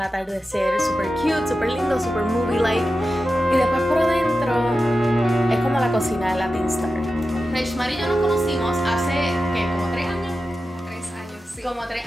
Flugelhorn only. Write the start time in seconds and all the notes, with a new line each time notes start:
0.53 C5
1.04 A#4
1.28 G#4
1.78 F#4
2.03 F4
2.51 G#4
2.76 F#4
3.00 G#4
3.25 C5
3.99 C5
4.47 A#4
4.72 G#4
5.22 F#4
5.74 F4
6.00 F#4
7.94 F4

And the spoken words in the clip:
atardecer, super cute, super lindo, super movie-like, y después por adentro es como la cocina de Latin Star? Reshmar y yo nos conocimos hace, ¿qué? ¿Como tres años? Como tres años, sí. Como tres